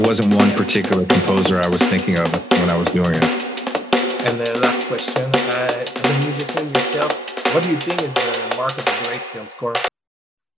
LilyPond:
\new DrumStaff \with { instrumentName = "Drums" } \drummode { \time 4/4 \tempo 4 = 170 <hh bd>8 hh16 sn16 <hh sn>8 hh8 hh16 sn16 <hh bd>8 <hh sn>8 hh16 sn16 | <hh bd>8 hh16 sn16 <hh sn>8 hh8 hh16 sn16 <hh bd>8 <hh sn>8 hh8 | <hh bd>8 hh16 sn16 <hh sn>8 hh8 hh16 sn16 <hh bd>8 <hh sn>8 hh16 sn16 | <hh bd>8 hh16 sn16 <hh sn>8 hh8 hh16 sn16 <hh bd>8 <hh sn>8 hh8 |
<hh bd>8 hh16 sn16 <hh sn>8 hh8 hh16 sn16 <hh bd>8 <hh sn>8 hh16 sn16 | <hh bd>8 hh16 sn16 <hh sn>8 hh8 hh16 sn16 <hh bd>8 <hh sn>8 hh8 | <hh bd>8 hh16 sn16 <hh sn>8 hh16 hh16 r4 r8 sn16 sn16 | }